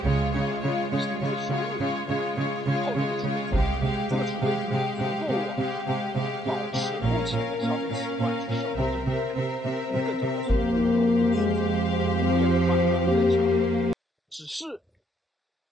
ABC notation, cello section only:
X:1
M:12/8
L:1/8
Q:3/8=69
K:Fm
V:1 name="Cello section" clef=bass
D, D, D, D, D, D, D, D, D, D, D, D, | C, C, C, C, C, C, C, C, C, C, C, C, | B,, B,, B,, B,, B,, B,, C, C, C, C, C, C, | z6 F,3 B,3 |]